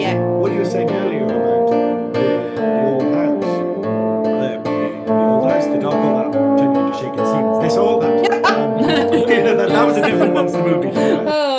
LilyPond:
<<
  \new Staff \with { instrumentName = "Euphonium" } { \time 3/4 \key d \minor \tempo 4 = 143 f4 f8 bes8 g8 a8 | bes2 r4 | a8. c'16 d'8. g16 f8. g16 | a4. r4. |
a8. c'16 d'8. g16 a8. d'16 | cis'4. r8 a4 | bes4 \tuplet 3/2 { bes4~ bes16 bes16 } a4 | bes4 bes4 d4 |
f4 f8. g16 a8. g16 | }
  \new Staff \with { instrumentName = "Steel-string acoustic guitar" } { \time 3/4 \key d \minor bes,4 <f bes d'>8 r8 <f bes d'>8 r8 | f,4 <f bes d'>8 r8 <f bes d'>8 r8 | d4 <f a d'>8 r8 <f a d'>8 r8 | a,4 <f a d'>8 r8 <f a d'>8 r8 |
a,4 <e a d'>8 r8 <e a d'>8 r8 | a,4 <e a cis'>8 r8 <e a cis'>8 r8 | g,4 <g bes d'>8 r8 <g bes d'>8 r8 | g,4 <g bes d'>8 r8 <g bes d'>8 r8 |
d4 <f a d'>8 r8 <f a d'>8 r8 | }
>>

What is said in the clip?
Yeah. What you were saying earlier about the the old house, the the the old house, the dark old. House, I'm turning into Shakin' Stevens. This old house. Um, you know, that, that was a different monster movie to be fair. Oh.